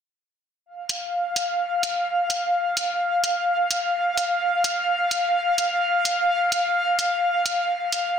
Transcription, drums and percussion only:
0.89 closed hi-hat loud
1.36 closed hi-hat medium
1.83 closed hi-hat loud
2.30 closed hi-hat medium
2.77 closed hi-hat loud
3.24 closed hi-hat medium
3.71 closed hi-hat loud
4.17 closed hi-hat medium
4.64 closed hi-hat loud
5.11 closed hi-hat medium
5.58 closed hi-hat loud
6.05 closed hi-hat medium
6.52 closed hi-hat loud
6.99 closed hi-hat medium
7.46 closed hi-hat loud
7.92 closed hi-hat medium

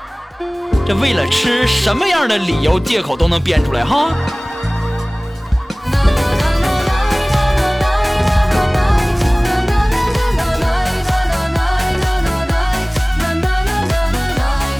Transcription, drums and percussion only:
0.73 kick medium
0.73 closed hi-hat medium
1.09 closed hi-hat medium
1.26 closed hi-hat soft
1.44 cross-stick medium
1.44 closed hi-hat medium
1.62 closed hi-hat soft
1.79 closed hi-hat medium
1.98 cross-stick soft
1.98 closed hi-hat soft
2.14 closed hi-hat medium
2.51 closed hi-hat medium
2.68 kick medium
2.68 closed hi-hat soft
2.86 cross-stick medium
2.86 closed hi-hat medium
3.03 closed hi-hat soft
3.21 kick medium
3.21 closed hi-hat medium
3.40 closed hi-hat soft
3.57 kick medium
3.57 closed hi-hat medium
3.75 closed hi-hat soft
3.92 closed hi-hat medium
4.09 closed hi-hat soft
4.27 cross-stick medium
4.27 closed hi-hat medium
4.63 closed hi-hat medium
4.81 closed hi-hat soft
4.98 closed hi-hat medium
5.35 closed hi-hat medium
5.52 kick medium
5.52 closed hi-hat soft
5.70 cross-stick medium
5.70 closed hi-hat medium
6.05 kick medium
6.05 cross-stick soft
6.05 closed hi-hat medium
6.24 closed hi-hat soft
6.40 closed hi-hat medium
6.76 closed hi-hat medium
6.93 closed hi-hat soft
7.12 cross-stick medium
7.12 closed hi-hat medium
7.47 closed hi-hat medium
7.65 closed hi-hat soft
7.82 closed hi-hat medium
8.19 closed hi-hat medium
8.36 kick medium
8.36 closed hi-hat medium
8.54 cross-stick medium
8.54 closed hi-hat medium
8.88 kick medium
8.88 closed hi-hat medium
9.08 closed hi-hat soft
9.25 kick medium
9.25 closed hi-hat medium
9.42 closed hi-hat soft
9.60 closed hi-hat medium
9.77 kick medium
9.77 closed hi-hat soft
9.96 cross-stick medium
9.96 closed hi-hat medium
10.14 closed hi-hat soft
10.31 closed hi-hat medium
10.49 closed hi-hat medium
10.66 closed hi-hat medium
11.03 closed hi-hat medium
11.20 kick medium
11.20 closed hi-hat soft
11.38 cross-stick medium
11.38 closed hi-hat medium
11.56 kick medium
11.73 closed hi-hat medium
11.91 kick medium
11.91 closed hi-hat soft

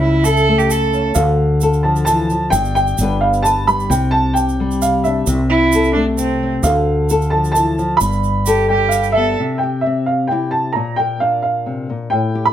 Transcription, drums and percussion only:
0.25 shaker medium
0.37 shaker soft
0.59 shaker soft
0.71 shaker medium
0.93 shaker soft
1.15 shaker medium
1.61 shaker medium
1.73 shaker soft
1.96 shaker soft
2.07 shaker medium
2.30 shaker soft
2.53 shaker medium
2.65 shaker soft
2.76 shaker soft
2.87 shaker soft
2.98 shaker medium
3.34 shaker soft
3.45 shaker medium
3.68 shaker soft
3.80 shaker soft
3.91 shaker medium
4.36 shaker medium
4.49 shaker soft
4.71 shaker soft
4.82 shaker medium
5.05 shaker soft
5.27 shaker medium
5.72 shaker medium
5.84 shaker soft
6.18 shaker medium
6.63 shaker medium
7.09 shaker medium
7.22 shaker soft
7.44 shaker soft
7.56 shaker medium
7.79 shaker soft
8.01 shaker medium
8.12 shaker soft
8.24 shaker soft
8.46 shaker medium
8.92 shaker medium
9.03 shaker soft

